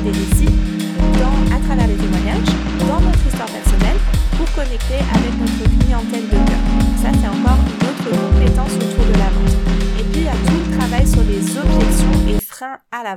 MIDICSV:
0, 0, Header, 1, 4, 480
1, 0, Start_track
1, 0, Key_signature, -4, "minor"
1, 0, Tempo, 666667
1, 336, Time_signature, 4, 2, 24, 8
1, 8922, End_track
2, 0, Start_track
2, 0, Title_t, "Tine electric piano"
2, 0, Program_c, 0, 4
2, 0, Note_on_c, 0, 53, 69
2, 0, Note_on_c, 0, 56, 62
2, 0, Note_on_c, 0, 63, 75
2, 667, Note_off_c, 0, 53, 0
2, 677, Note_off_c, 0, 56, 0
2, 687, Note_on_c, 0, 53, 81
2, 688, Note_off_c, 0, 63, 0
2, 710, Note_on_c, 0, 56, 75
2, 730, Note_on_c, 0, 63, 91
2, 1979, Note_off_c, 0, 53, 0
2, 1991, Note_off_c, 0, 56, 0
2, 2001, Note_off_c, 0, 63, 0
2, 2012, Note_on_c, 0, 53, 87
2, 2023, Note_on_c, 0, 56, 74
2, 2034, Note_on_c, 0, 63, 92
2, 2200, Note_off_c, 0, 53, 0
2, 2205, Note_off_c, 0, 56, 0
2, 2211, Note_off_c, 0, 63, 0
2, 3679, Note_on_c, 0, 56, 65
2, 3701, Note_on_c, 0, 58, 57
2, 3723, Note_on_c, 0, 61, 75
2, 4506, Note_off_c, 0, 56, 0
2, 4517, Note_off_c, 0, 58, 0
2, 4529, Note_off_c, 0, 61, 0
2, 4535, Note_on_c, 0, 56, 81
2, 4556, Note_on_c, 0, 58, 76
2, 4577, Note_on_c, 0, 61, 101
2, 5348, Note_off_c, 0, 56, 0
2, 5358, Note_off_c, 0, 58, 0
2, 5369, Note_off_c, 0, 61, 0
2, 5371, Note_on_c, 0, 56, 70
2, 5380, Note_on_c, 0, 58, 64
2, 5392, Note_on_c, 0, 61, 77
2, 5496, Note_off_c, 0, 56, 0
2, 5501, Note_off_c, 0, 58, 0
2, 5507, Note_off_c, 0, 61, 0
2, 5842, Note_on_c, 0, 53, 93
2, 5863, Note_on_c, 0, 56, 85
2, 5884, Note_on_c, 0, 67, 105
2, 7502, Note_off_c, 0, 53, 0
2, 7513, Note_off_c, 0, 56, 0
2, 7523, Note_off_c, 0, 67, 0
2, 7523, Note_on_c, 0, 53, 67
2, 7546, Note_on_c, 0, 56, 59
2, 7566, Note_on_c, 0, 63, 79
2, 8348, Note_off_c, 0, 53, 0
2, 8360, Note_off_c, 0, 56, 0
2, 8370, Note_off_c, 0, 63, 0
2, 8371, Note_on_c, 0, 53, 85
2, 8393, Note_on_c, 0, 56, 76
2, 8417, Note_on_c, 0, 63, 95
2, 8922, Note_off_c, 0, 53, 0
2, 8922, Note_off_c, 0, 56, 0
2, 8922, Note_off_c, 0, 63, 0
2, 8922, End_track
3, 0, Start_track
3, 0, Title_t, "808-style bass"
3, 0, Program_c, 1, 38
3, 0, Note_on_c, 1, 34, 79
3, 200, Note_off_c, 1, 34, 0
3, 228, Note_on_c, 1, 29, 90
3, 323, Note_off_c, 1, 29, 0
3, 338, Note_on_c, 1, 29, 97
3, 451, Note_off_c, 1, 29, 0
3, 710, Note_on_c, 1, 27, 89
3, 1538, Note_on_c, 1, 34, 74
3, 1549, Note_off_c, 1, 27, 0
3, 2122, Note_off_c, 1, 34, 0
3, 2146, Note_on_c, 1, 29, 97
3, 2242, Note_off_c, 1, 29, 0
3, 2257, Note_on_c, 1, 29, 98
3, 2371, Note_off_c, 1, 29, 0
3, 2630, Note_on_c, 1, 27, 86
3, 3458, Note_on_c, 1, 34, 79
3, 3469, Note_off_c, 1, 27, 0
3, 4042, Note_off_c, 1, 34, 0
3, 4070, Note_on_c, 1, 29, 96
3, 4164, Note_off_c, 1, 29, 0
3, 4180, Note_on_c, 1, 29, 100
3, 4292, Note_off_c, 1, 29, 0
3, 4546, Note_on_c, 1, 27, 92
3, 5114, Note_off_c, 1, 27, 0
3, 5373, Note_on_c, 1, 36, 83
3, 5489, Note_off_c, 1, 36, 0
3, 5983, Note_on_c, 1, 36, 82
3, 6081, Note_off_c, 1, 36, 0
3, 6098, Note_on_c, 1, 29, 98
3, 6211, Note_off_c, 1, 29, 0
3, 6462, Note_on_c, 1, 27, 92
3, 7294, Note_on_c, 1, 34, 79
3, 7305, Note_off_c, 1, 27, 0
3, 7880, Note_off_c, 1, 34, 0
3, 7906, Note_on_c, 1, 29, 92
3, 8002, Note_off_c, 1, 29, 0
3, 8018, Note_on_c, 1, 29, 95
3, 8131, Note_off_c, 1, 29, 0
3, 8386, Note_on_c, 1, 27, 92
3, 8922, Note_off_c, 1, 27, 0
3, 8922, End_track
4, 0, Start_track
4, 0, Title_t, "Drums"
4, 96, Note_on_c, 9, 54, 88
4, 101, Note_on_c, 9, 46, 77
4, 168, Note_off_c, 9, 54, 0
4, 173, Note_off_c, 9, 46, 0
4, 224, Note_on_c, 9, 54, 34
4, 229, Note_on_c, 9, 36, 88
4, 296, Note_off_c, 9, 54, 0
4, 301, Note_off_c, 9, 36, 0
4, 331, Note_on_c, 9, 54, 50
4, 338, Note_on_c, 9, 36, 99
4, 340, Note_on_c, 9, 51, 81
4, 403, Note_off_c, 9, 54, 0
4, 410, Note_off_c, 9, 36, 0
4, 412, Note_off_c, 9, 51, 0
4, 470, Note_on_c, 9, 54, 31
4, 542, Note_off_c, 9, 54, 0
4, 572, Note_on_c, 9, 54, 88
4, 580, Note_on_c, 9, 51, 61
4, 644, Note_off_c, 9, 54, 0
4, 652, Note_off_c, 9, 51, 0
4, 708, Note_on_c, 9, 54, 37
4, 717, Note_on_c, 9, 38, 49
4, 780, Note_off_c, 9, 54, 0
4, 789, Note_off_c, 9, 38, 0
4, 808, Note_on_c, 9, 54, 52
4, 819, Note_on_c, 9, 51, 88
4, 826, Note_on_c, 9, 38, 102
4, 880, Note_off_c, 9, 54, 0
4, 891, Note_off_c, 9, 51, 0
4, 898, Note_off_c, 9, 38, 0
4, 944, Note_on_c, 9, 54, 33
4, 959, Note_on_c, 9, 38, 50
4, 1016, Note_off_c, 9, 54, 0
4, 1031, Note_off_c, 9, 38, 0
4, 1051, Note_on_c, 9, 54, 78
4, 1059, Note_on_c, 9, 36, 85
4, 1062, Note_on_c, 9, 51, 58
4, 1123, Note_off_c, 9, 54, 0
4, 1131, Note_off_c, 9, 36, 0
4, 1134, Note_off_c, 9, 51, 0
4, 1176, Note_on_c, 9, 54, 35
4, 1248, Note_off_c, 9, 54, 0
4, 1290, Note_on_c, 9, 54, 44
4, 1299, Note_on_c, 9, 36, 98
4, 1300, Note_on_c, 9, 51, 82
4, 1362, Note_off_c, 9, 54, 0
4, 1371, Note_off_c, 9, 36, 0
4, 1372, Note_off_c, 9, 51, 0
4, 1425, Note_on_c, 9, 54, 33
4, 1439, Note_on_c, 9, 38, 47
4, 1497, Note_off_c, 9, 54, 0
4, 1511, Note_off_c, 9, 38, 0
4, 1531, Note_on_c, 9, 54, 78
4, 1539, Note_on_c, 9, 51, 59
4, 1547, Note_on_c, 9, 38, 41
4, 1603, Note_off_c, 9, 54, 0
4, 1611, Note_off_c, 9, 51, 0
4, 1619, Note_off_c, 9, 38, 0
4, 1661, Note_on_c, 9, 54, 36
4, 1677, Note_on_c, 9, 38, 48
4, 1733, Note_off_c, 9, 54, 0
4, 1749, Note_off_c, 9, 38, 0
4, 1767, Note_on_c, 9, 54, 47
4, 1777, Note_on_c, 9, 51, 85
4, 1784, Note_on_c, 9, 38, 110
4, 1839, Note_off_c, 9, 54, 0
4, 1849, Note_off_c, 9, 51, 0
4, 1856, Note_off_c, 9, 38, 0
4, 1918, Note_on_c, 9, 38, 51
4, 1990, Note_off_c, 9, 38, 0
4, 2012, Note_on_c, 9, 54, 87
4, 2020, Note_on_c, 9, 51, 64
4, 2027, Note_on_c, 9, 38, 49
4, 2084, Note_off_c, 9, 54, 0
4, 2092, Note_off_c, 9, 51, 0
4, 2099, Note_off_c, 9, 38, 0
4, 2147, Note_on_c, 9, 54, 40
4, 2157, Note_on_c, 9, 38, 45
4, 2219, Note_off_c, 9, 54, 0
4, 2229, Note_off_c, 9, 38, 0
4, 2252, Note_on_c, 9, 54, 49
4, 2258, Note_on_c, 9, 36, 99
4, 2258, Note_on_c, 9, 51, 76
4, 2324, Note_off_c, 9, 54, 0
4, 2330, Note_off_c, 9, 36, 0
4, 2330, Note_off_c, 9, 51, 0
4, 2385, Note_on_c, 9, 54, 37
4, 2400, Note_on_c, 9, 38, 50
4, 2457, Note_off_c, 9, 54, 0
4, 2472, Note_off_c, 9, 38, 0
4, 2500, Note_on_c, 9, 54, 88
4, 2501, Note_on_c, 9, 51, 63
4, 2572, Note_off_c, 9, 54, 0
4, 2573, Note_off_c, 9, 51, 0
4, 2622, Note_on_c, 9, 54, 38
4, 2638, Note_on_c, 9, 38, 50
4, 2694, Note_off_c, 9, 54, 0
4, 2710, Note_off_c, 9, 38, 0
4, 2730, Note_on_c, 9, 54, 51
4, 2738, Note_on_c, 9, 51, 80
4, 2745, Note_on_c, 9, 38, 112
4, 2802, Note_off_c, 9, 54, 0
4, 2810, Note_off_c, 9, 51, 0
4, 2817, Note_off_c, 9, 38, 0
4, 2869, Note_on_c, 9, 54, 33
4, 2941, Note_off_c, 9, 54, 0
4, 2978, Note_on_c, 9, 36, 85
4, 2979, Note_on_c, 9, 51, 65
4, 2979, Note_on_c, 9, 54, 96
4, 3050, Note_off_c, 9, 36, 0
4, 3051, Note_off_c, 9, 51, 0
4, 3051, Note_off_c, 9, 54, 0
4, 3109, Note_on_c, 9, 54, 34
4, 3115, Note_on_c, 9, 38, 44
4, 3181, Note_off_c, 9, 54, 0
4, 3187, Note_off_c, 9, 38, 0
4, 3214, Note_on_c, 9, 54, 46
4, 3217, Note_on_c, 9, 51, 84
4, 3286, Note_off_c, 9, 54, 0
4, 3289, Note_off_c, 9, 51, 0
4, 3350, Note_on_c, 9, 51, 40
4, 3351, Note_on_c, 9, 54, 36
4, 3422, Note_off_c, 9, 51, 0
4, 3423, Note_off_c, 9, 54, 0
4, 3455, Note_on_c, 9, 54, 84
4, 3461, Note_on_c, 9, 51, 63
4, 3527, Note_off_c, 9, 54, 0
4, 3533, Note_off_c, 9, 51, 0
4, 3581, Note_on_c, 9, 54, 38
4, 3601, Note_on_c, 9, 38, 47
4, 3653, Note_off_c, 9, 54, 0
4, 3673, Note_off_c, 9, 38, 0
4, 3697, Note_on_c, 9, 54, 50
4, 3701, Note_on_c, 9, 51, 84
4, 3708, Note_on_c, 9, 38, 113
4, 3769, Note_off_c, 9, 54, 0
4, 3773, Note_off_c, 9, 51, 0
4, 3780, Note_off_c, 9, 38, 0
4, 3833, Note_on_c, 9, 51, 38
4, 3905, Note_off_c, 9, 51, 0
4, 3935, Note_on_c, 9, 54, 101
4, 3942, Note_on_c, 9, 46, 74
4, 4007, Note_off_c, 9, 54, 0
4, 4014, Note_off_c, 9, 46, 0
4, 4068, Note_on_c, 9, 54, 37
4, 4070, Note_on_c, 9, 36, 91
4, 4140, Note_off_c, 9, 54, 0
4, 4142, Note_off_c, 9, 36, 0
4, 4178, Note_on_c, 9, 54, 57
4, 4179, Note_on_c, 9, 36, 97
4, 4183, Note_on_c, 9, 51, 79
4, 4250, Note_off_c, 9, 54, 0
4, 4251, Note_off_c, 9, 36, 0
4, 4255, Note_off_c, 9, 51, 0
4, 4310, Note_on_c, 9, 54, 40
4, 4382, Note_off_c, 9, 54, 0
4, 4417, Note_on_c, 9, 54, 83
4, 4421, Note_on_c, 9, 51, 68
4, 4489, Note_off_c, 9, 54, 0
4, 4493, Note_off_c, 9, 51, 0
4, 4545, Note_on_c, 9, 54, 40
4, 4558, Note_on_c, 9, 38, 46
4, 4617, Note_off_c, 9, 54, 0
4, 4630, Note_off_c, 9, 38, 0
4, 4656, Note_on_c, 9, 51, 82
4, 4657, Note_on_c, 9, 54, 57
4, 4663, Note_on_c, 9, 38, 108
4, 4728, Note_off_c, 9, 51, 0
4, 4729, Note_off_c, 9, 54, 0
4, 4735, Note_off_c, 9, 38, 0
4, 4792, Note_on_c, 9, 54, 37
4, 4796, Note_on_c, 9, 38, 51
4, 4864, Note_off_c, 9, 54, 0
4, 4868, Note_off_c, 9, 38, 0
4, 4897, Note_on_c, 9, 54, 90
4, 4898, Note_on_c, 9, 36, 87
4, 4900, Note_on_c, 9, 51, 63
4, 4969, Note_off_c, 9, 54, 0
4, 4970, Note_off_c, 9, 36, 0
4, 4972, Note_off_c, 9, 51, 0
4, 5028, Note_on_c, 9, 54, 38
4, 5100, Note_off_c, 9, 54, 0
4, 5137, Note_on_c, 9, 36, 103
4, 5137, Note_on_c, 9, 51, 79
4, 5139, Note_on_c, 9, 54, 49
4, 5209, Note_off_c, 9, 36, 0
4, 5209, Note_off_c, 9, 51, 0
4, 5211, Note_off_c, 9, 54, 0
4, 5274, Note_on_c, 9, 54, 33
4, 5276, Note_on_c, 9, 38, 46
4, 5346, Note_off_c, 9, 54, 0
4, 5348, Note_off_c, 9, 38, 0
4, 5379, Note_on_c, 9, 51, 62
4, 5385, Note_on_c, 9, 54, 89
4, 5386, Note_on_c, 9, 38, 38
4, 5451, Note_off_c, 9, 51, 0
4, 5457, Note_off_c, 9, 54, 0
4, 5458, Note_off_c, 9, 38, 0
4, 5515, Note_on_c, 9, 54, 39
4, 5518, Note_on_c, 9, 38, 47
4, 5587, Note_off_c, 9, 54, 0
4, 5590, Note_off_c, 9, 38, 0
4, 5616, Note_on_c, 9, 54, 51
4, 5617, Note_on_c, 9, 51, 85
4, 5624, Note_on_c, 9, 38, 112
4, 5688, Note_off_c, 9, 54, 0
4, 5689, Note_off_c, 9, 51, 0
4, 5696, Note_off_c, 9, 38, 0
4, 5757, Note_on_c, 9, 38, 48
4, 5829, Note_off_c, 9, 38, 0
4, 5855, Note_on_c, 9, 54, 81
4, 5860, Note_on_c, 9, 51, 64
4, 5867, Note_on_c, 9, 38, 48
4, 5927, Note_off_c, 9, 54, 0
4, 5932, Note_off_c, 9, 51, 0
4, 5939, Note_off_c, 9, 38, 0
4, 5991, Note_on_c, 9, 54, 35
4, 5999, Note_on_c, 9, 38, 44
4, 6063, Note_off_c, 9, 54, 0
4, 6071, Note_off_c, 9, 38, 0
4, 6098, Note_on_c, 9, 36, 101
4, 6101, Note_on_c, 9, 51, 77
4, 6103, Note_on_c, 9, 54, 49
4, 6170, Note_off_c, 9, 36, 0
4, 6173, Note_off_c, 9, 51, 0
4, 6175, Note_off_c, 9, 54, 0
4, 6234, Note_on_c, 9, 54, 32
4, 6238, Note_on_c, 9, 38, 51
4, 6306, Note_off_c, 9, 54, 0
4, 6310, Note_off_c, 9, 38, 0
4, 6338, Note_on_c, 9, 54, 86
4, 6341, Note_on_c, 9, 51, 68
4, 6410, Note_off_c, 9, 54, 0
4, 6413, Note_off_c, 9, 51, 0
4, 6468, Note_on_c, 9, 54, 38
4, 6477, Note_on_c, 9, 38, 53
4, 6540, Note_off_c, 9, 54, 0
4, 6549, Note_off_c, 9, 38, 0
4, 6580, Note_on_c, 9, 51, 78
4, 6584, Note_on_c, 9, 54, 48
4, 6587, Note_on_c, 9, 38, 116
4, 6652, Note_off_c, 9, 51, 0
4, 6656, Note_off_c, 9, 54, 0
4, 6659, Note_off_c, 9, 38, 0
4, 6715, Note_on_c, 9, 54, 38
4, 6787, Note_off_c, 9, 54, 0
4, 6817, Note_on_c, 9, 36, 84
4, 6820, Note_on_c, 9, 51, 60
4, 6826, Note_on_c, 9, 54, 80
4, 6889, Note_off_c, 9, 36, 0
4, 6892, Note_off_c, 9, 51, 0
4, 6898, Note_off_c, 9, 54, 0
4, 6951, Note_on_c, 9, 54, 36
4, 6959, Note_on_c, 9, 38, 42
4, 7023, Note_off_c, 9, 54, 0
4, 7031, Note_off_c, 9, 38, 0
4, 7057, Note_on_c, 9, 54, 49
4, 7060, Note_on_c, 9, 51, 83
4, 7129, Note_off_c, 9, 54, 0
4, 7132, Note_off_c, 9, 51, 0
4, 7187, Note_on_c, 9, 54, 32
4, 7190, Note_on_c, 9, 51, 40
4, 7259, Note_off_c, 9, 54, 0
4, 7262, Note_off_c, 9, 51, 0
4, 7299, Note_on_c, 9, 51, 63
4, 7299, Note_on_c, 9, 54, 80
4, 7371, Note_off_c, 9, 51, 0
4, 7371, Note_off_c, 9, 54, 0
4, 7433, Note_on_c, 9, 54, 35
4, 7435, Note_on_c, 9, 38, 46
4, 7505, Note_off_c, 9, 54, 0
4, 7507, Note_off_c, 9, 38, 0
4, 7538, Note_on_c, 9, 51, 80
4, 7540, Note_on_c, 9, 54, 47
4, 7545, Note_on_c, 9, 38, 117
4, 7610, Note_off_c, 9, 51, 0
4, 7612, Note_off_c, 9, 54, 0
4, 7617, Note_off_c, 9, 38, 0
4, 7669, Note_on_c, 9, 51, 40
4, 7741, Note_off_c, 9, 51, 0
4, 7780, Note_on_c, 9, 46, 76
4, 7783, Note_on_c, 9, 54, 97
4, 7852, Note_off_c, 9, 46, 0
4, 7855, Note_off_c, 9, 54, 0
4, 7907, Note_on_c, 9, 36, 92
4, 7912, Note_on_c, 9, 54, 34
4, 7979, Note_off_c, 9, 36, 0
4, 7984, Note_off_c, 9, 54, 0
4, 8015, Note_on_c, 9, 51, 80
4, 8016, Note_on_c, 9, 36, 101
4, 8022, Note_on_c, 9, 54, 44
4, 8087, Note_off_c, 9, 51, 0
4, 8088, Note_off_c, 9, 36, 0
4, 8094, Note_off_c, 9, 54, 0
4, 8151, Note_on_c, 9, 54, 38
4, 8223, Note_off_c, 9, 54, 0
4, 8258, Note_on_c, 9, 51, 68
4, 8260, Note_on_c, 9, 54, 90
4, 8330, Note_off_c, 9, 51, 0
4, 8332, Note_off_c, 9, 54, 0
4, 8396, Note_on_c, 9, 38, 49
4, 8396, Note_on_c, 9, 54, 33
4, 8468, Note_off_c, 9, 38, 0
4, 8468, Note_off_c, 9, 54, 0
4, 8498, Note_on_c, 9, 51, 87
4, 8505, Note_on_c, 9, 54, 46
4, 8506, Note_on_c, 9, 38, 104
4, 8570, Note_off_c, 9, 51, 0
4, 8577, Note_off_c, 9, 54, 0
4, 8578, Note_off_c, 9, 38, 0
4, 8635, Note_on_c, 9, 38, 52
4, 8635, Note_on_c, 9, 54, 35
4, 8707, Note_off_c, 9, 38, 0
4, 8707, Note_off_c, 9, 54, 0
4, 8735, Note_on_c, 9, 51, 65
4, 8736, Note_on_c, 9, 36, 90
4, 8745, Note_on_c, 9, 54, 89
4, 8807, Note_off_c, 9, 51, 0
4, 8808, Note_off_c, 9, 36, 0
4, 8817, Note_off_c, 9, 54, 0
4, 8874, Note_on_c, 9, 54, 40
4, 8922, Note_off_c, 9, 54, 0
4, 8922, End_track
0, 0, End_of_file